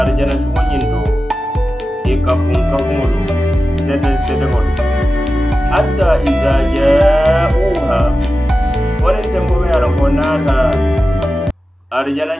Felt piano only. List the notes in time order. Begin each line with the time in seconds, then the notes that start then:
0.06 D4
0.31 D4
0.56 F#5
0.81 A4
1.06 A4
1.30 A5
1.55 B4
1.80 A4
2.05 D4
2.29 D4
2.54 E5
2.79 G4
3.04 G4
3.29 D5
3.54 D4
3.79 D4
4.04 F#5
4.29 A4
4.53 A4
4.78 D5
5.03 D4
5.28 D4
5.52 F#5
5.77 A4
6.02 B4
6.27 E5
6.52 E4
6.77 E4
7.01 G5
7.26 B4
7.51 B4
7.76 E5
8.00 D4
8.24 D4
8.49 F#5
8.74 A4
8.99 A4
9.24 A4
9.49 F#4
9.73 B4
9.98 D4
10.23 D4
10.48 E5
10.73 G4
10.98 E5
11.22 D5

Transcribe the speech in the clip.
arijana suŋo ñiŋ to i e kafuŋ kafuŋolu hatta iza ja'uha fo niŋ tenbo be ye a naata arijana